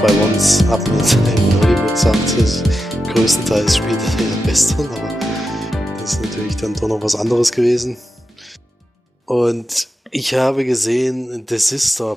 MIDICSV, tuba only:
0, 0, Header, 1, 2, 480
1, 0, Start_track
1, 0, Tempo, 512821
1, 1520, Time_signature, 4, 2, 24, 8
1, 11214, End_track
2, 0, Start_track
2, 0, Title_t, "Tuba"
2, 0, Program_c, 0, 58
2, 79, Note_on_c, 0, 31, 102
2, 253, Note_off_c, 0, 31, 0
2, 321, Note_on_c, 0, 31, 95
2, 589, Note_off_c, 0, 31, 0
2, 800, Note_on_c, 0, 31, 96
2, 973, Note_off_c, 0, 31, 0
2, 1040, Note_on_c, 0, 31, 108
2, 1213, Note_off_c, 0, 31, 0
2, 1281, Note_on_c, 0, 31, 94
2, 1454, Note_off_c, 0, 31, 0
2, 1521, Note_on_c, 0, 29, 99
2, 1694, Note_off_c, 0, 29, 0
2, 1893, Note_on_c, 0, 29, 90
2, 1971, Note_off_c, 0, 29, 0
2, 2000, Note_on_c, 0, 29, 99
2, 2173, Note_off_c, 0, 29, 0
2, 2243, Note_on_c, 0, 29, 88
2, 2510, Note_off_c, 0, 29, 0
2, 2721, Note_on_c, 0, 29, 89
2, 2893, Note_off_c, 0, 29, 0
2, 2961, Note_on_c, 0, 29, 93
2, 3134, Note_off_c, 0, 29, 0
2, 3200, Note_on_c, 0, 29, 95
2, 3373, Note_off_c, 0, 29, 0
2, 3441, Note_on_c, 0, 33, 96
2, 3613, Note_off_c, 0, 33, 0
2, 3812, Note_on_c, 0, 33, 88
2, 3890, Note_off_c, 0, 33, 0
2, 3921, Note_on_c, 0, 33, 95
2, 4094, Note_off_c, 0, 33, 0
2, 4161, Note_on_c, 0, 33, 92
2, 4429, Note_off_c, 0, 33, 0
2, 4641, Note_on_c, 0, 33, 86
2, 4813, Note_off_c, 0, 33, 0
2, 4879, Note_on_c, 0, 33, 95
2, 5052, Note_off_c, 0, 33, 0
2, 5122, Note_on_c, 0, 33, 94
2, 5294, Note_off_c, 0, 33, 0
2, 5360, Note_on_c, 0, 31, 100
2, 5533, Note_off_c, 0, 31, 0
2, 5732, Note_on_c, 0, 31, 85
2, 5810, Note_off_c, 0, 31, 0
2, 5841, Note_on_c, 0, 31, 91
2, 6014, Note_off_c, 0, 31, 0
2, 6561, Note_on_c, 0, 31, 93
2, 6733, Note_off_c, 0, 31, 0
2, 6800, Note_on_c, 0, 31, 88
2, 6973, Note_off_c, 0, 31, 0
2, 7042, Note_on_c, 0, 31, 80
2, 7214, Note_off_c, 0, 31, 0
2, 7282, Note_on_c, 0, 31, 88
2, 7454, Note_off_c, 0, 31, 0
2, 7654, Note_on_c, 0, 31, 83
2, 7731, Note_off_c, 0, 31, 0
2, 7761, Note_on_c, 0, 31, 89
2, 7933, Note_off_c, 0, 31, 0
2, 8001, Note_on_c, 0, 31, 81
2, 8269, Note_off_c, 0, 31, 0
2, 8480, Note_on_c, 0, 31, 83
2, 8653, Note_off_c, 0, 31, 0
2, 8720, Note_on_c, 0, 31, 87
2, 8893, Note_off_c, 0, 31, 0
2, 8960, Note_on_c, 0, 31, 85
2, 9133, Note_off_c, 0, 31, 0
2, 11214, End_track
0, 0, End_of_file